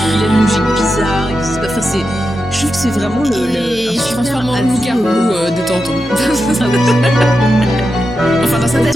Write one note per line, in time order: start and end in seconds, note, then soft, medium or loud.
0.00 1.78 G1 loud
0.00 0.25 G3 medium
0.00 1.26 B3 loud
0.00 1.26 B3 medium
0.00 0.23 E4 medium
0.00 1.26 E4 medium
0.00 0.25 G4 medium
0.00 1.26 B4 medium
0.00 0.25 G5 medium
0.00 1.26 E6 medium
0.24 0.64 A3 loud
0.24 0.76 G4 medium
0.24 0.64 A4 medium
0.24 0.63 A5 loud
0.63 0.70 B3 medium
0.63 0.77 B4 loud
0.63 0.78 B5 loud
0.77 0.85 A3 medium
0.77 0.96 B3 medium
0.77 1.31 E4 medium
0.77 0.96 E4 medium
0.77 1.04 A4 loud
0.77 1.04 A5 loud
1.03 1.12 G3 medium
1.03 1.29 G4 loud
1.03 1.30 G5 loud
1.29 1.81 E3 medium
1.29 1.81 B3 medium
1.29 1.82 E4 medium
1.29 1.81 E4 medium
1.29 1.56 G4 medium
1.29 1.82 B4 medium
1.29 1.82 E5 loud
1.29 1.84 E6 medium
1.56 1.68 B4 medium
1.82 3.73 F#1 medium
1.82 2.36 G3 medium
1.82 2.34 A#3 medium
1.82 2.35 A#3 medium
1.82 2.02 A#3 medium
1.82 2.36 C#4 medium
1.82 2.02 C#4 medium
1.82 2.36 G4 medium
1.82 3.67 A#4 medium
1.82 2.35 C#5 medium
1.82 2.37 G5 loud
1.82 2.36 F#6 medium
2.35 3.70 F#3 medium
2.35 3.67 A#3 medium
2.35 3.74 A#3 medium
2.35 3.75 C#4 medium
2.35 3.70 F#4 medium
2.35 3.68 C#5 medium
2.35 3.71 F#5 medium
2.35 3.68 F#6 medium
2.89 3.09 A#3 medium
2.89 3.08 C#4 medium
3.96 5.00 B1 medium
3.96 4.09 D3 medium
3.96 4.05 E3 medium
3.96 4.16 F#3 medium
3.96 4.10 D4 medium
3.96 4.16 D4 medium
3.96 4.05 E4 medium
3.96 4.16 D5 medium
3.96 4.04 E5 medium
3.96 4.22 F#6 medium
4.11 4.24 F#3 medium
4.11 4.24 B3 soft
4.22 4.32 D3 medium
4.22 4.38 D3 medium
4.22 4.50 D4 medium
4.22 4.38 D4 medium
4.22 4.30 D5 medium
4.39 4.52 F#3 medium
4.39 4.52 B3 medium
4.50 4.64 D3 medium
4.50 4.90 F#3 medium
4.50 4.64 D4 medium
4.50 4.91 F#4 medium
4.50 4.90 F#5 medium
4.64 4.77 F#3 medium
4.64 4.78 B3 medium
4.78 4.91 D3 medium
4.78 4.91 D4 medium
4.90 5.04 F#3 medium
4.90 5.04 G3 medium
4.90 5.04 B3 soft
4.90 4.96 G4 medium
4.90 5.04 G5 medium
5.03 6.08 A#1 medium
5.03 5.16 E3 medium
5.03 5.22 F#3 medium
5.03 5.12 F#3 medium
5.03 5.22 E4 medium
5.03 5.16 E4 medium
5.03 5.11 F#4 medium
5.03 5.53 A#4 medium
5.03 5.23 C#5 medium
5.03 5.30 F#5 loud
5.03 5.29 E6 medium
5.17 5.30 F#3 medium
5.17 5.30 F#4 medium
5.30 5.43 E3 medium
5.30 5.38 E3 medium
5.30 5.43 E4 medium
5.30 5.56 E4 medium
5.30 5.57 E5 loud
5.44 5.57 F#3 medium
5.44 5.57 F#4 medium
5.57 5.70 E3 medium
5.57 5.83 E4 medium
5.57 5.70 E4 medium
5.57 6.12 C#5 medium
5.57 5.83 E5 loud
5.57 5.84 E6 loud
5.72 5.84 F#3 medium
5.72 5.84 F#4 medium
5.83 5.98 E3 medium
5.83 6.09 C#4 medium
5.83 5.97 E4 medium
5.83 6.09 C#5 medium
5.83 6.10 C#6 loud
5.97 6.10 F#3 medium
5.97 6.10 F#4 medium
6.08 8.14 B1 loud
6.08 6.22 D3 medium
6.08 6.28 F#3 medium
6.08 6.36 B3 loud
6.08 6.27 D4 medium
6.08 6.22 D4 medium
6.08 6.28 B4 medium
6.08 6.61 B4 medium
6.08 6.36 B4 medium
6.08 6.37 B5 loud
6.08 6.35 D6 medium
6.24 6.37 F#3 medium
6.24 6.37 B3 medium
6.35 6.50 D3 medium
6.35 6.61 A3 loud
6.35 6.50 D4 medium
6.35 6.44 A4 loud
6.35 6.62 A5 loud
6.50 6.63 F#3 medium
6.50 6.63 B3 medium
6.61 6.75 D3 medium
6.61 7.01 B3 loud
6.61 6.75 D4 medium
6.61 7.01 B4 loud
6.61 7.64 D5 loud
6.61 7.00 B5 loud
6.75 6.88 F#3 medium
6.75 6.88 B3 medium
6.89 7.02 D3 medium
6.89 7.02 D4 medium
7.01 7.15 F#3 medium
7.01 7.15 B3 medium
7.01 7.14 C#4 loud
7.01 7.06 C#5 loud
7.01 7.14 C#6 loud
7.14 7.27 D3 medium
7.14 7.33 F#3 loud
7.14 7.40 B3 loud
7.14 7.33 D4 medium
7.14 7.27 D4 medium
7.14 7.33 B4 loud
7.14 7.23 B4 loud
7.14 7.40 B5 loud
7.14 7.38 D6 loud
7.29 7.41 F#3 medium
7.29 7.41 B3 medium
7.40 7.54 D3 medium
7.40 7.66 A3 loud
7.40 7.54 D4 medium
7.40 7.49 A4 loud
7.40 7.65 A5 loud
7.55 7.67 F#3 medium
7.55 7.67 B3 medium
7.66 7.79 D3 medium
7.66 7.92 G3 loud
7.66 7.79 D4 medium
7.66 7.76 G4 loud
7.66 8.18 B4 loud
7.66 7.92 G5 loud
7.80 7.93 F#3 medium
7.80 7.93 B3 medium
7.91 8.06 D3 medium
7.91 7.99 F#3 loud
7.91 8.06 D4 medium
7.91 8.01 F#4 loud
7.91 8.17 F#5 loud
8.04 8.18 F#3 medium
8.04 8.17 B3 medium
8.16 8.93 E1 loud
8.16 8.43 E3 medium
8.16 8.30 E3 medium
8.16 8.36 G3 loud
8.16 8.67 G3 medium
8.16 8.30 B3 medium
8.16 8.67 E4 medium
8.16 8.44 E4 loud
8.16 8.68 G4 loud
8.16 8.36 B4 medium
8.16 8.43 E5 loud
8.16 8.42 E6 medium
8.31 8.44 G3 medium
8.31 8.44 E4 medium
8.43 8.70 D3 medium
8.43 8.57 E3 medium
8.43 8.56 B3 medium
8.43 8.70 D4 loud
8.43 8.70 D5 loud
8.57 8.70 G3 medium
8.57 8.70 E4 medium
8.69 8.82 E3 medium
8.69 8.93 E3 loud
8.69 8.93 G3 loud
8.69 8.82 B3 medium
8.69 8.93 E4 loud
8.69 8.93 E4 medium
8.69 8.93 G4 medium
8.69 8.93 E5 loud
8.81 8.93 G3 medium
8.81 8.93 E4 medium